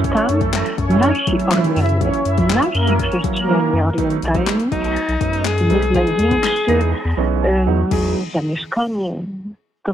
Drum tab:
CC |----------------|----------------|----------------|----------------|
HH |xxxxxxxxxxxxxxox|xxxxxxxxxxxx----|xxxxxxxxxxxxxxxx|xxxxxxxx--------|
CP |----x-------x---|----x-----------|----x-------x---|----x-----------|
SD |----o-------o---|----o-----------|----o-------o---|----o-----------|
BD |o--o--o---o-----|o--o----o-o-----|o--o--o---o-----|o--o------------|

CC |x---------------|
HH |----------------|
CP |----------------|
SD |----------------|
BD |o---------------|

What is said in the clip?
tam nasi Ormianie, nasi chrześcijanie orientalni jest największy um, zamieszkanie. To